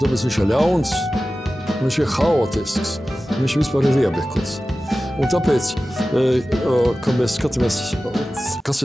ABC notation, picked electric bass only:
X:1
M:4/4
L:1/16
Q:"Swing" 1/4=111
K:Ador
V:1 name="Picked electric bass" clef=bass
G,,,2 E,,2 C,,3 A,,, G,,,2 F,,,3 z F,,, F,,, | G,,,4 E,,3 A,,, G,,,2 F,,,4 F,,,2 | G,,,2 E,,2 C,,3 A,,, G,,,2 F,,,3 z F,,, F,,, | G,,,2 E,,2 A,,,3 C,, G,,,2 A,,,4 F,,,2 |]